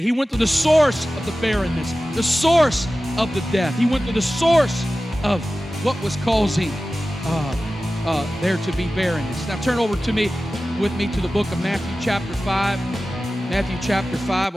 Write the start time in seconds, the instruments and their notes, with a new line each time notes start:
0.33 fingered electric bass E1, distorted electric guitar E2 B2 E3, kick, closed hi-hat
0.63 fingered electric bass E1, closed hi-hat
0.93 fingered electric bass E2, distorted electric guitar E2 B2 E3, closed hi-hat
1.23 fingered electric bass E1, closed hi-hat
1.53 fingered electric bass E1, distorted electric guitar E2 B2 E3, kick, closed hi-hat
1.83 distorted electric guitar B2 E3, closed hi-hat
2.13 fingered electric bass E1, distorted electric guitar E2 B2 E3, closed hi-hat
2.44 fingered electric bass E1, closed hi-hat
2.73 fingered electric bass B1, distorted electric guitar B2 F#3 B3, kick, closed hi-hat
3.03 fingered electric bass B1, closed hi-hat
3.32 fingered electric bass F#1, distorted electric guitar B2 F#3 B3, closed hi-hat
3.63 fingered electric bass B2, closed hi-hat
3.92 fingered electric bass B1, distorted electric guitar B2 F#3 B3, kick, closed hi-hat
4.22 fingered electric bass B1, distorted electric guitar F#3 B3, closed hi-hat
4.51 fingered electric bass B1, distorted electric guitar B2 F#3 B3, closed hi-hat
4.84 closed hi-hat
5.11 fingered electric bass G1, distorted electric guitar G2 D3 G3, kick, closed hi-hat
5.42 fingered electric bass G1, closed hi-hat
5.71 fingered electric bass G2, distorted electric guitar G2 D3 G3, closed hi-hat
6.02 fingered electric bass G1, closed hi-hat
6.32 fingered electric bass G1, distorted electric guitar G2 D3 G3, kick, closed hi-hat
6.61 distorted electric guitar D3 G3, closed hi-hat
6.91 fingered electric bass G1, distorted electric guitar G2 D3 G3, closed hi-hat
7.22 fingered electric bass B1, closed hi-hat
7.51 fingered electric bass A1, distorted electric guitar A2 E3 A3, kick, closed hi-hat
7.83 fingered electric bass A1, closed hi-hat
8.12 fingered electric bass E1, distorted electric guitar A2 E3 A3, closed hi-hat
8.43 fingered electric bass A2, closed hi-hat
8.72 fingered electric bass A1, distorted electric guitar A2 E3 A3, kick, closed hi-hat
9.01 fingered electric bass A1, distorted electric guitar E3 A3, closed hi-hat
9.31 fingered electric bass D2, distorted electric guitar A2 E3 A3, closed hi-hat
9.63 closed hi-hat
9.92 fingered electric bass E1, distorted electric guitar E2 B2 E3, kick, closed hi-hat
10.23 fingered electric bass E1, closed hi-hat
10.53 fingered electric bass E2, distorted electric guitar E2 B2 E3, snare, closed hi-hat
10.83 fingered electric bass E1, closed hi-hat
11.13 fingered electric bass E1, distorted electric guitar E2 B2 E3, kick, closed hi-hat
11.43 distorted electric guitar B2 E3, closed hi-hat
11.59 snare
11.73 fingered electric bass E1, distorted electric guitar E2 B2 E3, snare, closed hi-hat
12.04 fingered electric bass A1, closed hi-hat
12.32 fingered electric bass B1, distorted electric guitar B2 F#3 B3, kick, closed hi-hat
12.62 fingered electric bass B1, closed hi-hat
12.92 fingered electric bass F#1, distorted electric guitar B2 F#3 B3, snare, closed hi-hat
13.23 fingered electric bass B2, closed hi-hat
13.53 fingered electric bass B1, distorted electric guitar B2 F#3 B3, kick, closed hi-hat
13.82 fingered electric bass B1, distorted electric guitar F#3 B3, closed hi-hat
14.12 fingered electric bass B1, distorted electric guitar B2 F#3 B3, snare, closed hi-hat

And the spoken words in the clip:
He went to the source of the barrenness, the source of the death. He went to the source of what was causing uh, uh, there to be barrenness. Now turn over to me with me to the book of Matthew chapter 5. Matthew chapter 5.